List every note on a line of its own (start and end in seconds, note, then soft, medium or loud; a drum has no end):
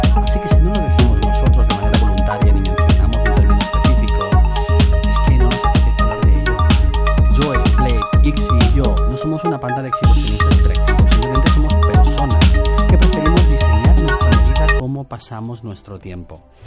0.00 9.08 G#4 medium
0.00 9.08 D#5 medium
0.00 3.01 G#5 medium
0.00 kick loud
0.00 snare medium
0.00 closed hi-hat soft
0.16 0.19 G#4 medium
0.16 low conga medium
0.16 high woodblock medium
0.27 0.36 G#1 medium
0.27 closed hi-hat medium
0.51 0.81 G#1 loud
0.51 0.57 D#5 medium
0.51 kick loud
0.75 closed hi-hat medium
0.75 low conga medium
0.88 1.17 D#2 loud
0.99 1.05 F#4 loud
0.99 kick loud
0.99 snare medium
0.99 high woodblock medium
1.11 high conga medium
1.22 1.53 G#1 loud
1.22 1.26 G#4 medium
1.22 closed hi-hat medium
1.22 low conga medium
1.35 closed hi-hat soft
1.46 kick loud
1.59 1.67 G#1 medium
1.59 1.64 D#5 medium
1.70 1.74 G#4 loud
1.70 snare medium
1.70 closed hi-hat medium
1.83 1.90 G#1 medium
1.83 high woodblock medium
1.94 2.00 G#5 medium
1.94 kick loud
1.94 snare loud
1.94 closed hi-hat soft
2.07 2.12 G#4 medium
2.18 2.26 G#1 medium
2.18 closed hi-hat medium
2.18 low conga medium
2.31 2.34 B4 medium
2.41 2.72 G#1 loud
2.41 2.45 G#4 medium
2.41 kick loud
2.54 high conga medium
2.65 closed hi-hat medium
2.78 3.07 D#2 loud
2.78 2.83 D#5 medium
2.78 high woodblock medium
2.89 kick loud
2.89 snare medium
2.98 6.82 A#5 medium
2.98 high conga soft
3.13 3.43 G#1 loud
3.13 closed hi-hat medium
3.26 3.31 F#4 loud
3.26 closed hi-hat soft
3.26 high woodblock soft
3.37 kick loud
3.50 3.57 G#1 medium
3.50 3.53 G#4 medium
3.50 low conga medium
3.61 snare medium
3.61 closed hi-hat medium
3.61 high woodblock medium
3.73 3.81 G#1 medium
3.73 high woodblock medium
3.84 3.90 D#5 medium
3.84 kick loud
3.84 snare medium
3.84 closed hi-hat soft
3.97 low conga medium
4.08 4.17 G#1 medium
4.08 closed hi-hat medium
4.21 high woodblock medium
4.32 4.62 G#1 loud
4.32 4.38 F#4 loud
4.32 kick loud
4.45 high woodblock medium
4.56 4.59 G#4 medium
4.56 closed hi-hat medium
4.69 4.98 D#2 loud
4.69 high woodblock soft
4.80 kick loud
4.80 snare medium
4.93 4.98 D#5 medium
5.03 5.34 G#1 loud
5.03 closed hi-hat medium
5.03 low conga medium
5.16 closed hi-hat soft
5.16 high woodblock medium
5.27 kick loud
5.27 high woodblock medium
5.40 5.48 G#1 medium
5.40 5.45 F#4 loud
5.51 snare medium
5.51 closed hi-hat medium
5.64 5.71 G#1 medium
5.64 5.67 G#4 medium
5.64 high woodblock medium
5.75 kick loud
5.75 snare medium
5.75 closed hi-hat soft
5.99 6.07 G#1 medium
5.99 6.05 D#5 medium
5.99 closed hi-hat medium
5.99 low conga medium
6.11 high woodblock medium
6.22 6.53 G#1 loud
6.22 kick loud
6.35 high conga medium
6.46 6.52 F#4 loud
6.46 closed hi-hat medium
6.59 6.88 D#2 loud
6.59 high woodblock medium
6.70 6.74 G#4 medium
6.70 kick loud
6.70 snare medium
6.79 9.11 D#6 medium
6.79 high conga soft
6.94 7.24 G#1 loud
6.94 closed hi-hat medium
6.94 high woodblock medium
7.07 7.12 D#5 medium
7.07 closed hi-hat soft
7.07 high woodblock medium
7.18 kick loud
7.31 7.38 G#1 medium
7.31 low conga medium
7.42 snare medium
7.42 closed hi-hat medium
7.54 7.62 G#1 medium
7.54 7.60 F#4 loud
7.54 high woodblock soft
7.65 kick loud
7.65 snare medium
7.65 closed hi-hat soft
7.78 7.81 G#4 medium
7.78 low conga medium
7.78 high woodblock medium
7.89 7.98 G#1 medium
7.89 closed hi-hat medium
8.02 high woodblock medium
8.13 8.43 G#1 loud
8.13 8.19 D#5 medium
8.13 kick loud
8.26 high conga medium
8.37 closed hi-hat medium
8.37 low conga medium
8.50 8.79 D#2 loud
8.50 high woodblock medium
8.61 8.67 F#4 loud
8.61 kick loud
8.61 snare medium
8.61 high woodblock medium
8.73 high conga soft
8.84 9.08 G#1 loud
8.84 8.88 G#4 medium
8.84 closed hi-hat medium
8.84 low conga medium
8.97 closed hi-hat soft
8.97 high woodblock soft
9.21 9.26 D#5 medium
9.45 9.48 G#4 loud
9.69 9.77 G#5 medium
9.93 9.98 D#5 medium
10.03 10.34 G#1 loud
10.03 14.80 G#4 medium
10.03 10.07 G#4 medium
10.03 kick loud
10.03 crash loud
10.03 shaker soft
10.16 high conga medium
10.16 shaker soft
10.27 closed hi-hat medium
10.40 10.69 D#2 loud
10.40 10.45 D#5 medium
10.40 high woodblock medium
10.40 shaker soft
10.51 14.80 D#5 medium
10.51 kick loud
10.51 snare medium
10.64 14.80 A#5 medium
10.64 shaker soft
10.75 11.05 G#1 loud
10.75 closed hi-hat medium
10.88 10.93 F#4 loud
10.88 closed hi-hat soft
10.88 high woodblock soft
10.88 shaker soft
10.99 kick loud
10.99 low conga medium
10.99 shaker soft
11.11 11.19 G#1 medium
11.11 11.15 G#4 medium
11.11 snare medium
11.22 closed hi-hat medium
11.22 high woodblock medium
11.22 shaker soft
11.35 11.43 G#1 medium
11.35 high woodblock medium
11.35 shaker soft
11.46 11.52 D#5 medium
11.46 kick loud
11.46 snare loud
11.46 closed hi-hat soft
11.70 11.87 D#2 loud
11.70 closed hi-hat medium
11.70 low conga medium
11.83 high woodblock medium
11.94 12.24 G#1 loud
11.94 12.00 F#4 loud
11.94 kick loud
11.94 shaker soft
12.07 high conga medium
12.07 high woodblock medium
12.07 shaker soft
12.18 12.21 G#4 medium
12.18 closed hi-hat loud
12.30 12.60 D#2 loud
12.30 high woodblock soft
12.30 shaker soft
12.41 kick loud
12.41 snare medium
12.54 12.60 D#5 medium
12.54 high conga medium
12.54 shaker soft
12.65 12.95 G#1 loud
12.65 closed hi-hat medium
12.78 closed hi-hat soft
12.78 low conga medium
12.78 high woodblock medium
12.78 shaker soft
12.89 kick loud
12.89 high woodblock medium
13.02 13.09 G#1 medium
13.02 13.07 F#4 loud
13.02 snare medium
13.02 shaker medium
13.13 closed hi-hat loud
13.13 low conga medium
13.13 shaker soft
13.26 13.33 G#1 medium
13.26 13.29 G#4 medium
13.26 high woodblock medium
13.37 kick loud
13.37 snare loud
13.37 closed hi-hat soft
13.50 shaker soft
13.61 13.77 D#2 loud
13.61 13.67 D#5 medium
13.61 closed hi-hat loud
13.73 high woodblock medium
13.84 14.14 G#1 loud
13.84 kick loud
13.84 shaker soft
13.97 high conga medium
13.97 shaker soft
14.08 14.14 F#4 medium
14.08 closed hi-hat medium
14.21 14.50 D#2 loud
14.21 high woodblock medium
14.21 shaker soft
14.32 14.36 G#4 medium
14.32 kick loud
14.32 snare medium
14.45 shaker soft
14.56 14.80 G#1 loud
14.56 closed hi-hat loud
14.56 high woodblock medium
14.68 14.74 D#5 medium
14.68 closed hi-hat soft
14.68 high woodblock medium
14.68 shaker soft